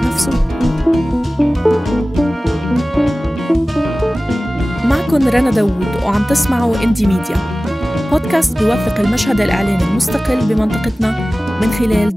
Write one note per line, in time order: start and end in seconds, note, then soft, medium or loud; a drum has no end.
0.00 0.29 D#2 loud
0.00 0.19 F#3 medium
0.00 0.60 A#3 medium
0.00 0.19 C#4 medium
0.00 0.18 F4 medium
0.00 0.59 A#4 loud
0.00 0.18 A#4 medium
0.00 kick loud
0.00 ride bell medium
0.00 shekere medium
0.19 0.29 D#3 medium
0.19 0.36 F#3 medium
0.19 0.30 G#3 medium
0.19 0.29 C#4 medium
0.19 0.30 F4 medium
0.19 muted clean electric guitar stroke soft
0.31 0.47 A#1 medium
0.31 0.40 C#5 loud
0.31 muted clean electric guitar stroke soft
0.31 snare medium
0.31 ride bell soft
0.31 high conga loud
0.31 low conga medium
0.31 shekere soft
0.49 0.94 D#3 medium
0.49 0.67 F#3 medium
0.49 0.94 G#3 medium
0.49 0.67 C#4 medium
0.49 0.95 C#4 medium
0.49 0.66 F4 medium
0.49 0.94 F4 loud
0.49 0.66 A#4 medium
0.49 kick medium
0.49 ride bell medium
0.49 high conga medium
0.61 0.80 D#3 medium
0.61 0.78 D#3 medium
0.61 0.79 A#4 loud
0.61 ride bell medium
0.61 high conga medium
0.61 low conga medium
0.61 shekere medium
0.78 0.83 G#4 medium
0.78 muted clean electric guitar stroke medium
0.78 kick medium
0.93 1.08 C#2 medium
0.93 1.11 F3 medium
0.93 1.10 F#3 medium
0.93 1.10 C#4 medium
0.93 1.10 F4 medium
0.93 1.38 A#4 medium
0.93 1.10 A#4 medium
0.93 open hi-hat medium
0.93 high conga medium
0.93 low conga medium
0.93 shekere soft
1.11 muted clean electric guitar stroke medium
1.11 kick medium
1.24 1.55 C#2 loud
1.24 muted clean electric guitar stroke soft
1.24 snare soft
1.24 ride bell medium
1.24 shekere medium
1.41 1.53 F3 medium
1.41 1.54 B3 medium
1.41 1.54 D#4 medium
1.41 1.54 A#4 medium
1.41 muted clean electric guitar stroke medium
1.55 1.81 F2 loud
1.55 1.84 B3 medium
1.55 1.83 B4 medium
1.55 kick medium
1.55 ride bell medium
1.55 shekere soft
1.71 2.00 D#3 medium
1.71 2.00 G#3 medium
1.71 2.00 C#4 medium
1.71 2.00 F4 medium
1.71 snare soft
1.71 high conga medium
1.85 2.12 G#1 medium
1.85 2.02 F3 medium
1.85 2.03 G#3 medium
1.85 1.99 A#3 medium
1.85 2.01 B3 medium
1.85 2.01 D#4 medium
1.85 1.99 A#4 medium
1.85 2.00 A#4 medium
1.85 snare soft
1.85 ride bell medium
1.85 shekere medium
2.01 muted clean electric guitar stroke soft
2.01 high conga medium
2.14 2.31 F2 loud
2.14 2.34 F3 medium
2.14 2.80 A#3 medium
2.14 2.78 A#4 loud
2.14 muted clean electric guitar stroke soft
2.14 kick medium
2.14 snare soft
2.14 ride bell medium
2.14 low conga loud
2.14 shekere soft
2.33 2.46 B3 soft
2.33 2.46 D#4 soft
2.33 2.46 A#4 soft
2.33 muted fingered electric bass stroke soft
2.46 2.87 D#2 loud
2.46 2.59 D#3 medium
2.46 2.63 F#3 medium
2.46 2.59 G#3 medium
2.46 2.63 C#4 medium
2.46 2.59 C#4 medium
2.46 2.59 F4 medium
2.46 2.62 A#4 medium
2.46 muted clean electric guitar stroke medium
2.46 kick loud
2.46 ride bell medium
2.46 shekere medium
2.63 2.81 F#3 medium
2.76 2.83 C#4 medium
2.76 3.38 C#4 medium
2.76 2.84 G#4 medium
2.76 3.36 C#5 loud
2.76 muted clean electric guitar stroke soft
2.76 snare medium
2.76 ride bell medium
2.76 high conga loud
2.76 low conga medium
2.76 shekere soft
2.93 3.06 A#1 medium
2.93 3.28 D#3 medium
2.93 3.11 F#3 medium
2.93 3.28 G#3 medium
2.93 3.11 C#4 medium
2.93 3.28 C#4 medium
2.93 3.11 F4 medium
2.93 3.28 F4 loud
2.93 3.11 A#4 medium
2.93 kick medium
3.07 3.25 D#3 loud
3.07 ride bell medium
3.07 high conga medium
3.07 shekere medium
3.23 3.36 D#2 medium
3.23 muted clean electric guitar stroke soft
3.23 kick medium
3.36 3.55 F3 medium
3.36 3.55 F#3 medium
3.36 3.52 C#4 medium
3.36 3.54 C#4 medium
3.36 3.54 F4 medium
3.36 3.53 A#4 medium
3.36 3.51 C#5 loud
3.36 open hi-hat medium
3.36 high conga medium
3.36 low conga medium
3.36 shekere soft
3.55 3.67 D#2 medium
3.55 muted clean electric guitar stroke soft
3.55 kick medium
3.55 ride bell medium
3.68 3.82 C#2 loud
3.68 4.19 D#4 medium
3.68 4.17 D#5 loud
3.68 muted clean electric guitar stroke soft
3.68 ride bell medium
3.68 shekere medium
3.84 4.11 B1 medium
3.84 4.14 D#3 medium
3.84 3.98 F3 medium
3.84 4.02 F#3 medium
3.84 4.14 G#3 medium
3.84 3.98 B3 medium
3.84 4.14 C#4 medium
3.84 3.98 D#4 medium
3.84 4.14 F4 medium
3.84 3.98 A#4 medium
3.99 muted clean electric guitar stroke soft
3.99 kick medium
3.99 ride bell soft
3.99 shekere soft
4.15 4.27 G#1 loud
4.15 4.61 F4 medium
4.15 4.59 F5 loud
4.15 snare soft
4.15 ride bell soft
4.15 high conga medium
4.29 4.46 F3 medium
4.29 4.47 G#3 medium
4.29 4.45 B3 medium
4.29 4.45 D#4 medium
4.29 4.44 A#4 medium
4.29 muted fingered electric bass stroke soft
4.29 snare soft
4.29 ride bell medium
4.29 shekere medium
4.45 4.73 B1 medium
4.45 muted clean electric guitar stroke soft
4.45 high conga medium
4.59 4.79 D#3 medium
4.59 4.77 F3 medium
4.59 4.79 G#3 medium
4.59 4.79 C#4 medium
4.59 4.79 F4 medium
4.59 4.89 F4 loud
4.59 4.88 F5 loud
4.59 muted clean electric guitar stroke soft
4.59 kick medium
4.59 open hi-hat medium
4.59 high conga medium
4.59 low conga loud
4.59 shekere soft
4.76 4.89 C#2 loud
4.76 4.89 B3 soft
4.76 4.90 D#4 soft
4.76 4.90 A#4 medium
4.76 snare soft
4.90 5.17 D#2 loud
4.90 5.07 F#3 medium
4.90 5.06 C#4 medium
4.90 5.05 C#4 loud
4.90 5.06 F4 medium
4.90 5.06 A#4 medium
4.90 5.06 C#5 loud
4.90 kick loud
4.90 snare soft
4.90 ride bell medium
4.90 shekere medium
5.07 5.18 D#3 medium
5.07 5.25 F#3 medium
5.07 5.18 G#3 medium
5.07 5.18 C#4 medium
5.07 5.18 F4 medium
5.07 muted clean electric guitar stroke soft
5.20 5.36 A#1 medium
5.20 5.55 C#4 medium
5.20 5.54 C#5 loud
5.20 muted clean electric guitar stroke soft
5.20 snare medium
5.20 ride bell soft
5.20 high conga medium
5.20 shekere soft
5.36 5.82 D#3 medium
5.36 5.55 F#3 medium
5.36 5.82 G#3 medium
5.36 5.55 C#4 medium
5.36 5.82 C#4 medium
5.36 5.54 F4 medium
5.36 5.82 F4 medium
5.36 5.54 A#4 medium
5.36 muted fingered electric bass stroke soft
5.36 kick medium
5.36 snare soft
5.36 ride bell soft
5.36 high conga medium
5.51 5.69 D#3 medium
5.51 5.66 D#3 loud
5.51 ride bell medium
5.51 shekere medium
5.67 muted clean electric guitar stroke soft
5.67 muted fingered electric bass stroke soft
5.67 kick medium
5.81 5.96 C#2 medium
5.81 6.00 F3 medium
5.81 5.98 F#3 medium
5.81 6.11 A#3 medium
5.81 5.96 C#4 medium
5.81 5.96 F4 medium
5.81 6.10 A#4 loud
5.81 5.96 A#4 medium
5.81 open hi-hat medium
5.81 high conga medium
5.81 low conga medium
5.81 shekere soft
5.97 muted clean electric guitar stroke soft
5.97 kick medium
5.97 snare soft
6.11 6.43 C#2 medium
6.11 6.42 B3 medium
6.11 6.41 B4 loud
6.11 muted clean electric guitar stroke soft
6.11 snare soft
6.11 ride bell medium
6.11 shekere medium
6.28 6.41 F3 medium
6.28 6.47 F#3 medium
6.28 6.41 B3 medium
6.28 6.41 D#4 medium
6.42 6.70 F2 medium
6.42 6.58 B3 medium
6.42 6.58 B4 loud
6.42 muted clean electric guitar stroke soft
6.42 kick medium
6.42 snare soft
6.42 ride bell medium
6.42 shekere soft
6.58 6.87 D#3 medium
6.58 6.88 G#3 medium
6.58 6.88 C#4 medium
6.58 6.88 F4 medium
6.58 snare soft
6.58 high conga medium
6.72 7.00 G#1 medium
6.72 6.90 F3 medium
6.72 6.91 G#3 medium
6.72 6.88 A#3 medium
6.72 6.89 B3 medium
6.72 6.90 D#4 medium
6.72 6.88 A#4 medium
6.72 ride bell soft
6.72 shekere medium
6.77 6.90 A#4 loud
6.90 muted clean electric guitar stroke soft
6.90 high conga loud
7.04 7.19 F2 medium
7.04 7.21 F3 medium
7.04 7.67 A#3 loud
7.04 7.68 A#4 loud
7.04 muted clean electric guitar stroke soft
7.04 kick medium
7.04 ride bell soft
7.04 low conga loud
7.04 shekere soft
7.20 7.34 B3 soft
7.20 7.34 D#4 soft
7.20 7.34 A#4 medium
7.20 muted fingered electric bass stroke soft
7.34 7.76 D#2 loud
7.34 7.47 D#3 medium
7.34 7.51 F#3 medium
7.34 7.47 G#3 medium
7.34 7.47 C#4 medium
7.34 7.51 C#4 medium
7.34 7.47 F4 loud
7.34 7.51 F4 medium
7.34 7.51 A#4 medium
7.34 kick loud
7.34 ride bell medium
7.34 shekere medium
7.50 7.68 F#3 medium
7.50 muted clean electric guitar stroke soft
7.64 7.71 C#4 medium
7.64 8.27 C#4 loud
7.64 7.71 F4 medium
7.64 8.27 C#5 loud
7.64 muted clean electric guitar stroke soft
7.64 snare medium
7.64 ride bell medium
7.64 high conga medium
7.64 low conga medium
7.64 shekere soft
7.81 7.94 A#1 medium
7.81 8.16 D#3 medium
7.81 8.00 F#3 medium
7.81 8.16 G#3 medium
7.81 8.16 C#4 medium
7.81 8.00 C#4 medium
7.81 8.16 F4 medium
7.81 7.99 F4 medium
7.81 7.99 A#4 medium
7.81 kick medium
7.81 snare soft
7.81 high conga medium
7.95 8.13 D#3 medium
7.95 snare soft
7.95 ride bell medium
7.95 high conga medium
7.95 low conga medium
7.95 shekere medium
8.13 8.25 D#2 medium
8.13 muted clean electric guitar stroke soft
8.13 kick medium
8.25 8.43 F3 medium
8.25 8.43 F#3 medium
8.25 8.42 C#4 medium
8.25 8.41 C#4 medium
8.25 8.42 F4 medium
8.25 8.41 A#4 medium
8.25 open hi-hat medium
8.25 high conga loud
8.25 low conga loud
8.25 shekere soft
8.29 8.43 C#5 medium
8.43 8.55 D#2 medium
8.43 muted clean electric guitar stroke soft
8.43 kick medium
8.43 ride bell medium
8.56 8.71 C#2 medium
8.56 9.00 D#4 loud
8.56 9.02 D#5 loud
8.56 muted clean electric guitar stroke soft
8.56 ride bell medium
8.56 shekere loud
8.73 9.00 B1 medium
8.73 9.02 D#3 medium
8.73 8.86 F3 medium
8.73 8.91 F#3 medium
8.73 9.02 G#3 medium
8.73 8.86 B3 medium
8.73 9.02 C#4 medium
8.73 8.86 D#4 medium
8.73 9.02 F4 medium
8.73 8.86 A#4 medium
8.87 muted clean electric guitar stroke soft
8.87 kick medium
8.87 ride bell medium
8.87 shekere soft
9.04 9.16 G#1 loud
9.04 9.45 F4 medium
9.04 9.46 F5 loud
9.04 snare soft
9.04 ride bell medium
9.04 high conga loud
9.18 9.35 F3 medium
9.18 9.35 G#3 medium
9.18 9.33 B3 soft
9.18 9.33 D#4 medium
9.18 9.32 A#4 medium
9.18 snare soft
9.18 ride bell medium
9.18 shekere medium
9.33 9.61 B1 medium
9.33 muted clean electric guitar stroke soft
9.33 high conga medium
9.47 9.67 D#3 medium
9.47 9.66 F3 medium
9.47 9.67 G#3 medium
9.47 9.67 C#4 medium
9.47 9.67 F4 loud
9.47 9.77 F4 loud
9.47 9.77 F5 loud
9.47 muted clean electric guitar stroke soft
9.47 kick medium
9.47 snare soft
9.47 open hi-hat medium
9.47 low conga loud
9.47 shekere soft
9.65 9.77 C#2 loud
9.65 9.78 B3 soft
9.65 9.78 D#4 soft
9.65 9.78 A#4 medium
9.78 10.06 D#2 loud
9.78 9.95 F#3 medium
9.78 9.96 C#4 medium
9.78 9.93 C#4 medium
9.78 9.95 F4 medium
9.78 9.95 A#4 loud
9.78 9.95 C#5 loud
9.78 kick loud
9.78 ride bell medium
9.78 shekere medium
9.95 10.06 D#3 medium
9.95 10.13 F#3 medium
9.95 10.06 G#3 medium
9.95 10.06 C#4 medium
9.95 10.06 F4 medium
9.95 muted clean electric guitar stroke soft
10.08 10.24 A#1 medium
10.08 10.41 D#4 loud
10.08 10.42 D#5 loud
10.08 muted clean electric guitar stroke soft
10.08 snare medium
10.08 ride bell soft
10.08 high conga medium
10.08 low conga medium
10.08 shekere soft
10.26 10.71 D#3 medium
10.26 10.44 F#3 medium
10.26 10.71 G#3 medium
10.26 10.71 C#4 medium
10.26 10.44 C#4 medium
10.26 10.44 F4 medium
10.26 10.71 F4 medium
10.26 10.43 A#4 medium
10.26 muted fingered electric bass stroke soft
10.26 kick medium
10.26 snare soft
10.26 ride bell soft
10.40 10.57 D#3 medium
10.40 10.55 D#3 loud
10.40 ride bell medium
10.40 high conga medium
10.40 shekere medium
10.57 muted clean electric guitar stroke soft
10.57 kick medium
10.70 10.85 C#2 medium
10.70 10.88 F3 medium
10.70 10.87 F#3 medium
10.70 10.84 F4 medium
10.70 10.88 F4 medium
10.70 10.87 A#4 medium
10.70 10.86 F5 loud
10.70 snare soft
10.70 open hi-hat medium
10.70 high conga medium
10.70 low conga medium
10.70 shekere soft
10.88 muted clean electric guitar stroke soft
10.88 kick medium
10.88 snare soft
11.01 11.32 C#2 loud
11.01 11.30 F#4 loud
11.01 11.30 F#5 loud
11.01 muted clean electric guitar stroke soft
11.01 ride bell medium
11.01 shekere medium
11.18 11.32 F3 medium
11.18 11.35 F#3 medium
11.18 11.32 A#4 medium
11.18 muted clean electric guitar stroke medium
11.31 11.58 F2 loud
11.31 11.89 B3 medium
11.31 11.89 B4 loud
11.31 muted clean electric guitar stroke soft
11.31 kick medium
11.31 snare soft
11.31 ride bell medium
11.31 shekere soft
11.47 11.77 D#3 medium
11.47 11.77 G#3 medium
11.47 11.77 C#4 medium
11.47 11.77 F4 medium
11.47 high conga medium
11.62 11.89 G#1 medium
11.62 11.79 F3 medium
11.62 11.79 G#3 medium
11.62 11.79 B3 medium
11.62 11.78 D#4 medium
11.62 11.78 A#4 medium
11.62 snare soft
11.62 ride bell soft
11.62 shekere loud
11.79 muted clean electric guitar stroke medium
11.79 high conga medium
11.92 12.07 F2 loud
11.92 12.10 F3 medium
11.92 12.07 A#3 medium
11.92 12.08 A#4 loud
11.92 muted clean electric guitar stroke soft
11.92 kick medium
11.92 ride bell soft
11.92 low conga loud
11.92 shekere soft